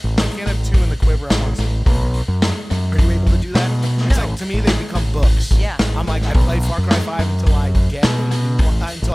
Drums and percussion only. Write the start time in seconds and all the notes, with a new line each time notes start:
0.18 snare, open hi-hat
0.47 open hi-hat
0.74 kick, open hi-hat
1.02 kick, open hi-hat
1.30 snare, open hi-hat
1.59 open hi-hat
1.86 kick, open hi-hat
2.14 open hi-hat
2.42 snare, open hi-hat
2.71 open hi-hat
2.99 kick, open hi-hat
3.27 kick, open hi-hat
3.55 snare, open hi-hat
3.82 open hi-hat
3.97 snare
4.10 kick, open hi-hat
4.39 open hi-hat
4.67 snare, open hi-hat
4.95 open hi-hat
5.23 kick, open hi-hat
5.51 kick, open hi-hat
5.79 snare, open hi-hat
6.07 open hi-hat
6.21 snare
6.34 kick, open hi-hat
6.63 open hi-hat
6.91 snare, open hi-hat
7.19 open hi-hat
7.46 kick, open hi-hat
7.75 kick, open hi-hat
8.03 snare, open hi-hat
8.31 open hi-hat
8.59 kick, open hi-hat
8.87 open hi-hat